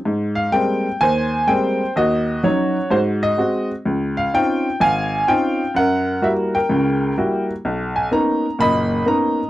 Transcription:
0.05 0.47 G#2 medium
0.35 0.51 F5 medium
0.52 0.85 G3 medium
0.52 0.85 G#3 soft
0.52 0.86 A#3 soft
0.52 0.86 C4 medium
0.52 1.02 G5 medium
1.01 1.42 D#2 medium
1.01 1.93 C5 medium
1.01 1.50 G#5 loud
1.47 1.80 G3 medium
1.47 1.81 G#3 soft
1.47 1.81 A#3 soft
1.47 1.81 C4 medium
1.47 1.92 G5 medium
1.96 2.37 D#2 medium
1.96 2.88 F#4 medium
1.96 2.45 D#5 medium
2.43 2.76 F#3 medium
2.43 2.76 C#4 medium
2.43 2.76 D#4 medium
2.43 2.92 C#5 medium
2.91 3.32 G#2 medium
2.91 3.37 F#4 medium
2.91 2.98 C5 medium
3.23 3.66 D#5 medium
3.37 3.70 G#3 medium
3.37 3.71 C4 soft
3.37 3.71 F#4 medium
3.85 4.27 C#2 medium
4.17 4.34 F5 medium
4.34 4.66 C4 medium
4.34 4.66 C#4 medium
4.34 4.66 D#4 soft
4.34 4.66 F4 medium
4.34 4.83 G5 loud
4.80 5.21 G#1 medium
4.80 5.72 F5 medium
4.80 5.30 G#5 loud
5.28 5.60 C4 medium
5.28 5.61 C#4 soft
5.28 5.61 D#4 soft
5.28 5.61 F4 medium
5.28 5.72 G5 loud
5.74 6.16 F#2 medium
5.74 6.54 A#4 medium
5.74 6.25 F#5 loud
6.22 6.55 G3 medium
6.22 6.55 A#3 soft
6.22 6.55 E4 soft
6.22 6.55 F#4 medium
6.22 6.31 E5 medium
6.55 7.45 A#4 medium
6.55 7.45 G5 medium
6.69 7.11 C#2 medium
6.69 7.11 C#3 medium
7.17 7.50 G3 medium
7.17 7.50 A#3 soft
7.17 7.50 E4 soft
7.17 7.50 F#4 medium
7.65 8.06 B1 medium
7.96 8.11 G#5 medium
8.11 8.44 A#3 medium
8.11 8.44 B3 soft
8.11 8.45 C#4 soft
8.11 8.45 D#4 medium
8.11 8.61 A#5 medium
8.59 9.00 F#1 medium
8.59 9.00 A#2 medium
8.59 9.49 D#5 medium
8.59 9.04 B5 loud
9.06 9.39 A#3 medium
9.06 9.39 B3 soft
9.06 9.39 C#4 soft
9.06 9.39 D#4 medium
9.06 9.49 A#5 medium

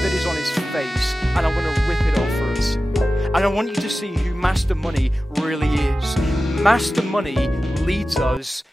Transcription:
0.00 0.34 C#2 loud
0.00 2.11 C#3 medium
0.00 2.12 B3 medium
0.00 2.17 E4 medium
0.00 0.60 B4 loud
0.00 2.15 D#5 medium
0.17 closed hi-hat medium
0.54 snare loud
0.54 closed hi-hat medium
0.59 1.39 F#4 medium
0.96 muted fingered electric bass stroke soft
0.96 kick medium
0.96 closed hi-hat medium
1.22 1.70 B1 medium
1.22 snare soft
1.36 2.19 G#4 loud
1.36 kick medium
1.36 closed hi-hat medium
1.76 2.12 G#1 medium
1.76 kick loud
1.76 closed hi-hat medium
2.01 kick loud
2.15 2.52 A#1 loud
2.15 2.96 A#2 medium
2.15 2.92 G#3 medium
2.15 2.97 D4 medium
2.15 2.95 F#4 medium
2.15 2.35 A4 medium
2.15 snare loud
2.15 closed hi-hat medium
2.19 2.98 C#5 medium
2.35 2.82 A#4 medium
2.56 2.92 G1 medium
2.56 closed hi-hat medium
2.94 3.53 G#1 loud
2.94 6.11 G#3 medium
2.94 6.12 F#4 medium
2.94 kick loud
2.94 closed hi-hat medium
2.98 6.13 A4 medium
2.98 6.15 C5 medium
3.37 closed hi-hat medium
3.75 snare loud
3.75 closed hi-hat medium
4.16 muted fingered electric bass stroke soft
4.16 kick medium
4.16 snare soft
4.16 closed hi-hat medium
4.43 4.98 F#1 medium
4.43 snare soft
4.56 kick medium
4.56 closed hi-hat medium
4.83 snare soft
4.96 5.32 G#1 medium
4.96 kick loud
4.96 closed hi-hat medium
5.35 snare loud
5.35 closed hi-hat medium
5.62 5.75 A1 medium
5.62 5.76 A3 medium
5.62 5.76 F#4 medium
5.62 kick medium
5.75 6.11 C2 medium
5.75 6.01 C4 medium
5.75 6.01 G#4 medium
5.75 kick medium
5.75 closed hi-hat medium
6.03 6.40 A3 medium
6.03 6.40 F#4 medium
6.16 6.87 C#2 medium
6.16 6.74 E3 medium
6.16 6.74 F#3 medium
6.16 6.74 B3 medium
6.16 6.74 D#4 medium
6.16 kick loud
6.16 closed hi-hat medium
6.16 crash medium
6.57 7.33 G#4 medium
6.57 closed hi-hat medium
6.95 snare loud
6.95 closed hi-hat medium
7.24 muted fingered electric bass stroke soft
7.36 7.77 B1 medium
7.36 7.72 E3 soft
7.36 7.72 F#3 soft
7.36 7.73 B3 soft
7.36 7.73 D#4 soft
7.36 8.12 C#5 medium
7.36 kick medium
7.36 closed hi-hat medium
7.63 snare soft
7.76 8.12 D#2 medium
7.76 kick medium
7.76 closed hi-hat medium
8.16 8.37 B1 medium
8.16 8.37 B4 medium
8.16 kick medium
8.16 closed hi-hat medium

